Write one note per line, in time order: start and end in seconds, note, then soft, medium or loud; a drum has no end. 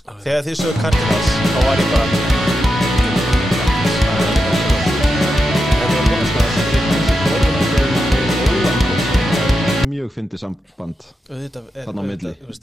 0.59 snare medium
0.76 mid tom medium
0.92 1.24 A1 loud
0.92 1.11 A2 medium
0.92 1.10 E3 loud
0.92 1.09 A3 medium
0.92 1.10 B3 medium
0.92 1.09 C#4 loud
0.92 1.08 E4 loud
0.92 1.11 B4 medium
0.92 kick loud
0.92 crash medium
1.10 1.24 A2 medium
1.10 1.25 E3 medium
1.10 1.25 A3 medium
1.10 1.26 C#4 medium
1.10 1.59 C#4 medium
1.10 1.26 E4 medium
1.10 1.62 C#5 medium
1.10 snare loud
1.25 1.59 A1 loud
1.25 1.44 A2 medium
1.25 1.43 E3 medium
1.25 1.43 A3 medium
1.25 1.43 C#4 medium
1.25 1.42 E4 medium
1.25 kick loud
1.25 crash medium
1.43 1.61 A2 medium
1.43 1.61 E3 medium
1.43 1.62 A3 loud
1.43 1.62 C#4 loud
1.43 1.62 E4 loud
1.43 snare loud
1.61 1.76 F#2 loud
1.61 1.79 A2 medium
1.61 1.79 E3 medium
1.61 1.78 A3 medium
1.61 1.78 C#4 medium
1.61 1.76 E4 loud
1.61 1.79 E4 medium
1.61 1.80 E5 medium
1.61 kick loud
1.61 crash medium
1.77 1.93 A1 medium
1.77 1.94 A2 medium
1.77 1.94 E3 medium
1.77 1.95 A3 medium
1.77 1.96 C#4 medium
1.77 1.96 E4 loud
1.77 2.30 C#5 medium
1.77 snare loud
1.82 2.28 C#4 medium
1.95 2.11 E2 medium
1.95 2.14 A2 loud
1.95 2.14 E3 medium
1.95 2.13 A3 medium
1.95 2.13 C#4 loud
1.95 2.11 E4 loud
1.95 kick loud
1.95 crash medium
2.12 2.28 A1 medium
2.12 2.28 A2 medium
2.12 2.29 E3 medium
2.12 2.29 A3 medium
2.12 2.29 C#4 loud
2.12 2.29 E4 loud
2.12 snare loud
2.29 2.61 B1 loud
2.29 2.48 B2 medium
2.29 2.48 F#3 loud
2.29 2.47 B3 loud
2.29 2.47 D4 loud
2.29 2.46 F#4 loud
2.29 2.63 C#5 medium
2.29 kick loud
2.29 crash medium
2.34 2.64 C#4 medium
2.47 2.63 B2 medium
2.47 2.64 F#3 medium
2.47 2.64 B3 medium
2.47 2.65 D4 medium
2.47 2.65 F#4 medium
2.47 snare loud
2.64 2.95 B1 medium
2.64 2.82 B2 medium
2.64 2.81 F#3 medium
2.64 2.81 B3 medium
2.64 3.47 B3 medium
2.64 2.81 D4 medium
2.64 2.79 F#4 medium
2.64 3.45 B4 medium
2.64 kick loud
2.64 crash medium
2.80 2.97 B2 medium
2.80 2.97 F#3 medium
2.80 2.98 B3 loud
2.80 2.99 D4 loud
2.80 2.99 F#4 loud
2.80 snare loud
2.98 3.14 A2 medium
2.98 3.15 B2 medium
2.98 3.15 F#3 medium
2.98 3.15 B3 medium
2.98 3.14 D4 medium
2.98 3.13 F#4 medium
2.98 kick loud
2.98 crash medium
3.14 3.31 B1 medium
3.14 3.31 B2 medium
3.14 3.32 F#3 medium
3.14 3.32 B3 medium
3.14 3.33 D4 medium
3.14 3.34 F#4 loud
3.14 snare loud
3.32 3.49 F#2 medium
3.32 3.51 B2 medium
3.32 3.50 F#3 loud
3.32 3.50 B3 loud
3.32 3.49 D4 loud
3.32 3.49 F#4 loud
3.32 kick loud
3.32 crash medium
3.49 3.65 B1 medium
3.49 3.66 B2 medium
3.49 3.67 F#3 medium
3.49 3.66 B3 medium
3.49 3.66 D4 medium
3.49 3.66 F#4 medium
3.49 snare loud
3.67 3.98 A1 loud
3.67 3.85 A2 medium
3.67 3.85 E3 medium
3.67 3.85 A3 loud
3.67 3.84 B3 medium
3.67 3.83 C#4 loud
3.67 3.82 E4 loud
3.67 3.84 B4 medium
3.67 kick loud
3.67 crash medium
3.84 4.00 A2 medium
3.84 4.00 E3 medium
3.84 4.02 A3 medium
3.84 4.02 C#4 medium
3.84 4.33 C#4 medium
3.84 4.02 E4 medium
3.84 4.35 C#5 medium
3.84 snare loud
4.01 4.33 A1 loud
4.01 4.20 A2 medium
4.01 4.19 E3 medium
4.01 4.19 A3 medium
4.01 4.17 C#4 loud
4.01 4.17 E4 medium
4.01 kick loud
4.01 crash medium
4.18 4.33 A2 medium
4.18 4.34 E3 medium
4.18 4.35 A3 medium
4.18 4.34 C#4 loud
4.18 4.35 E4 loud
4.18 snare loud
4.34 4.51 F#2 loud
4.34 4.54 A2 medium
4.34 4.52 E3 medium
4.34 4.54 A3 medium
4.34 4.52 C#4 medium
4.34 4.51 E4 loud
4.34 4.50 E5 loud
4.34 kick loud
4.34 crash medium
4.39 4.53 E4 medium
4.51 4.68 A1 medium
4.51 4.68 A2 medium
4.51 4.69 E3 medium
4.51 4.71 A3 medium
4.51 4.71 C#4 medium
4.51 4.71 E4 medium
4.51 4.82 E4 medium
4.51 4.87 E5 medium
4.51 snare loud
4.69 4.85 E2 medium
4.69 4.88 A2 medium
4.69 4.88 E3 loud
4.69 4.88 A3 loud
4.69 4.86 C#4 loud
4.69 4.86 E4 loud
4.69 kick loud
4.69 crash medium
4.83 5.02 C#2 medium
4.83 4.88 F#5 loud
4.83 snare loud
4.87 5.04 A2 medium
4.87 5.03 E3 medium
4.87 5.04 A3 medium
4.87 5.03 C#4 medium
4.87 5.03 E4 loud
4.87 4.93 F#4 medium
5.00 5.35 D2 loud
5.00 5.21 D3 loud
5.00 5.20 D4 medium
5.00 5.16 D5 medium
5.00 kick loud
5.00 crash medium
5.05 5.21 A3 medium
5.05 5.20 D4 loud
5.05 5.20 F#4 loud
5.16 5.33 C#5 medium
5.21 5.37 D3 medium
5.21 5.39 A3 medium
5.21 5.37 C#4 medium
5.21 5.39 D4 medium
5.21 5.39 F#4 medium
5.21 snare loud
5.33 5.54 D4 medium
5.33 5.51 D5 medium
5.37 5.69 D2 medium
5.37 5.56 D3 medium
5.37 5.56 A3 medium
5.37 5.55 D4 medium
5.37 5.54 F#4 loud
5.37 kick loud
5.37 crash medium
5.51 5.72 F#4 loud
5.51 6.18 E5 loud
5.51 snare loud
5.56 5.71 D3 medium
5.56 5.72 A3 medium
5.56 5.72 D4 loud
5.56 6.20 E4 medium
5.71 5.88 B2 loud
5.71 5.90 D3 medium
5.71 5.90 A3 medium
5.71 5.89 D4 loud
5.71 5.89 F#4 loud
5.71 kick loud
5.71 crash medium
5.88 6.05 D2 medium
5.88 6.05 D3 medium
5.88 6.06 A3 medium
5.88 6.06 D4 loud
5.88 6.07 F#4 medium
5.88 snare loud
6.06 6.22 A2 medium
6.06 6.25 D3 medium
6.06 6.23 A3 loud
6.06 6.24 D4 loud
6.06 6.22 F#4 loud
6.06 kick loud
6.06 crash medium
6.22 6.39 G#1 loud
6.22 6.40 D3 medium
6.22 6.40 A3 medium
6.22 6.40 D4 medium
6.22 6.40 F#4 medium
6.22 snare medium
6.37 6.72 A1 loud
6.37 6.58 A2 medium
6.37 6.57 E3 loud
6.37 6.55 B3 medium
6.37 6.56 B4 medium
6.37 kick loud
6.37 crash loud
6.37 crash medium
6.41 6.57 A3 loud
6.41 6.56 C#4 medium
6.41 6.56 E4 loud
6.55 6.73 A2 medium
6.55 6.74 E3 medium
6.55 6.74 A3 medium
6.55 6.75 C#4 medium
6.55 6.75 E4 medium
6.55 7.07 C#5 loud
6.55 snare loud
6.60 7.07 C#4 medium
6.74 7.06 A1 loud
6.74 6.92 A2 medium
6.74 6.92 E3 loud
6.74 6.92 A3 medium
6.74 6.91 C#4 medium
6.74 6.90 E4 medium
6.74 kick loud
6.74 crash medium
6.91 7.07 A2 medium
6.91 7.07 E3 medium
6.91 7.09 A3 loud
6.91 7.09 C#4 loud
6.91 7.10 E4 loud
6.91 snare loud
7.08 7.25 F#2 medium
7.08 7.27 A2 medium
7.08 7.26 E3 medium
7.08 7.26 A3 medium
7.08 7.25 C#4 loud
7.08 7.24 E4 medium
7.08 7.26 E4 medium
7.08 7.24 E5 loud
7.08 kick loud
7.08 crash medium
7.25 7.42 A1 medium
7.25 7.41 A2 medium
7.25 7.42 E3 medium
7.25 7.43 A3 medium
7.25 7.43 C#4 medium
7.25 7.43 E4 medium
7.25 7.76 C#5 loud
7.25 snare loud
7.30 7.76 C#4 medium
7.42 7.59 E2 medium
7.42 7.62 A2 medium
7.42 7.61 E3 medium
7.42 7.61 A3 medium
7.42 7.59 C#4 loud
7.42 7.58 E4 loud
7.42 kick loud
7.42 crash medium
7.60 7.76 A1 medium
7.60 7.77 A2 medium
7.60 7.77 E3 medium
7.60 7.77 A3 medium
7.60 7.77 C#4 medium
7.60 7.76 E4 loud
7.60 snare loud
7.77 8.09 B1 loud
7.77 7.96 B2 loud
7.77 7.95 F#3 medium
7.77 7.94 B3 loud
7.77 8.11 C#4 medium
7.77 7.94 D4 loud
7.77 7.93 F#4 loud
7.77 8.09 C#5 medium
7.77 kick loud
7.77 crash medium
7.94 8.11 B2 medium
7.94 8.11 F#3 medium
7.94 8.13 B3 medium
7.94 8.12 D4 medium
7.94 8.14 F#4 medium
7.94 snare loud
8.11 8.43 B1 loud
8.11 8.29 B2 medium
8.11 8.29 F#3 medium
8.11 8.94 B3 medium
8.11 8.28 B3 medium
8.11 8.27 D4 medium
8.11 8.27 F#4 medium
8.11 8.93 B4 medium
8.11 kick loud
8.11 crash medium
8.28 8.45 B2 medium
8.28 8.45 F#3 medium
8.28 8.45 B3 medium
8.28 8.46 D4 loud
8.28 8.46 F#4 loud
8.28 snare loud
8.46 8.62 A2 loud
8.46 8.65 B2 medium
8.46 8.65 F#3 medium
8.46 8.64 B3 loud
8.46 8.63 D4 medium
8.46 8.63 F#4 medium
8.46 kick loud
8.46 crash medium
8.63 8.79 B1 medium
8.63 8.79 B2 medium
8.63 8.81 F#3 medium
8.63 8.82 B3 medium
8.63 8.82 D4 medium
8.63 8.83 F#4 loud
8.63 snare loud
8.80 8.96 F#2 medium
8.80 8.99 B2 medium
8.80 8.99 F#3 medium
8.80 8.97 B3 loud
8.80 8.97 D4 loud
8.80 8.97 F#4 loud
8.80 kick loud
8.80 crash medium
8.98 9.13 B1 medium
8.98 9.15 B2 medium
8.98 9.15 F#3 medium
8.98 9.14 B3 medium
8.98 9.14 D4 medium
8.98 9.14 F#4 medium
8.98 snare loud
9.12 9.46 A1 loud
9.12 9.34 A2 loud
9.12 9.31 B3 medium
9.12 9.30 B4 loud
9.12 kick loud
9.12 crash medium
9.16 9.33 E3 loud
9.16 9.32 A3 loud
9.16 9.32 C#4 loud
9.16 9.31 E4 loud
9.30 9.50 A3 medium
9.30 9.64 C#4 medium
9.30 9.50 C#4 medium
9.30 9.51 E4 medium
9.30 9.63 C#5 loud
9.30 snare loud
9.34 9.48 A2 medium
9.34 9.49 E3 medium
9.49 9.81 A1 medium
9.49 9.68 A2 medium
9.49 9.68 E3 medium
9.49 9.67 A3 medium
9.49 9.66 C#4 medium
9.49 9.66 E4 medium
9.49 kick loud
9.49 crash medium
9.64 9.85 C#4 medium
9.64 9.84 C#4 loud
9.64 9.85 E4 loud
9.64 9.85 C#5 loud
9.68 9.82 A2 medium
9.68 9.83 E3 medium
9.68 9.83 A3 loud
9.68 snare loud